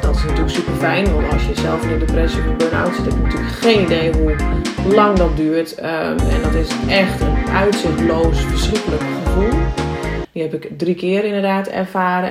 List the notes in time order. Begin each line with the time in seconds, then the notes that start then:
Already playing: C5 D#5
0.03 C#2, muted clean electric guitar stroke, kick, closed hi-hat
0.16 G#3 C4 F4 G#4
0.29 G#3 C4 D#4 F4 G#4, kick, closed hi-hat
0.42 D#2, muted clean electric guitar stroke
0.55 snare, clap, closed hi-hat
0.67 C#2 C4 D#4 F4 G4, muted clean electric guitar stroke
0.80 C#3 G#3 C4 F4 G#4, closed hi-hat
0.93 muted clean electric guitar stroke
1.06 D#2, muted clean electric guitar stroke, kick, closed hi-hat
1.18 G#3 A#3 C#4 F4 G#4
1.31 C#2 G#3 C#4 F4 G#4, kick, closed hi-hat
1.44 muted clean electric guitar stroke, closed hi-hat
1.57 D#2 A#3 C#4 F4 A#4, muted clean electric guitar stroke, snare, clap, closed hi-hat
1.70 G#3 C#4 F4 G#4
1.82 A1 G#3 C#4 F4 G#4, closed hi-hat
1.95 muted clean electric guitar stroke, kick
2.08 G#1 A#3 C4 D#4 G4, muted clean electric guitar stroke, kick, closed hi-hat
2.21 D#3 A#3 C4 G4
2.34 G#1 D#3 A#3 C4 G4, kick, closed hi-hat
2.47 A#3 C4 D#4 G4, muted clean electric guitar stroke
2.60 snare, clap, closed hi-hat
2.72 G1 A#3 C4 D#4 G4, muted clean electric guitar stroke
2.85 D#3 A#3 C4 G4, closed hi-hat
2.98 C2, muted clean electric guitar stroke
3.11 G#1, muted clean electric guitar stroke, kick, closed hi-hat
3.24 D#3 A#3 C4 G4
3.36 A#1 D#3 A#3 C4 G4, closed hi-hat
3.49 muted clean electric guitar stroke, closed hi-hat
3.62 A#3 C4 D#4 G4, muted clean electric guitar stroke, snare, clap, closed hi-hat
3.75 C2 D#3 A#3 C4 G4
3.88 D#2 D#3 A#3 C4 G4, closed hi-hat
4.01 D2, muted clean electric guitar stroke
4.13 C#2, muted clean electric guitar stroke, kick, closed hi-hat
4.26 G#3 C4 F4 G#4
4.39 G#3 C4 D#4 F4 G#4, kick, closed hi-hat
4.52 D#2, muted clean electric guitar stroke
4.65 snare, clap, closed hi-hat
4.77 C#2 G#3 C4 D#4 F4, muted clean electric guitar stroke, closed hi-hat
4.90 C#3 G#3 C4 F4 G#4, closed hi-hat
5.03 muted clean electric guitar stroke
5.16 kick, snare
6.18 G#1 C3 G#3 A#3 C4 D#4 G4, kick, closed hi-hat, crash
6.31 D#3 A#3 C4 G4, closed hi-hat
6.44 G#1 D#3 A#3 C4 G4, kick, closed hi-hat
6.57 muted clean electric guitar stroke
6.70 A#3 C4 D#4 G4, snare, clap, closed hi-hat
6.83 G1, muted clean electric guitar stroke
6.95 D#3 A#3 C4 G4, closed hi-hat
7.08 C2, muted clean electric guitar stroke
7.21 G#1 A#3 C4 D#4 G4, muted clean electric guitar stroke, kick, closed hi-hat
7.34 D#3 A#3 C4 G4
7.47 C2 D#3 A#3 C4 G4, closed hi-hat
7.60 muted clean electric guitar stroke
7.72 A#3 C4 D#4 G4, muted clean electric guitar stroke, snare, clap, closed hi-hat
7.85 D#2 D#3 A#3 C4 G4
7.98 D#2 D#3 A#3 C4 G4, closed hi-hat
8.11 D2, muted clean electric guitar stroke
8.23 C#2 C#3 C4 D#4 F4 G#4, muted clean electric guitar stroke, kick, closed hi-hat
8.36 G#3 C4 F4 G#4, closed hi-hat
8.49 G#3 C4 F4 G#4, kick, closed hi-hat
8.62 D#2 F4 G#4, muted clean electric guitar stroke
8.75 G#4 C5, snare, clap, closed hi-hat
8.88 C#2 A#4 C#5, muted clean electric guitar stroke
9.00 C#3 G#3 C4 F4 G#4 C5 D#5, closed hi-hat
9.13 C#5 F5, muted clean electric guitar stroke
9.26 D#2 G#3 C#4 D#4 F4 G#4 A#4 F5, muted clean electric guitar stroke, kick, closed hi-hat
9.39 F3 A#3 C#4 G#4
9.52 C#2 F3 A#3 C#4 G#4 G#5, kick, closed hi-hat
9.65 muted clean electric guitar stroke
9.77 D#2 C#4 F4 G#4 A#4 A#5, muted clean electric guitar stroke, snare, clap, closed hi-hat
9.91 F3 A#3 C#4 G#4
10.03 A1 F3 A#3 C#4 G#4, closed hi-hat
10.16 muted clean electric guitar stroke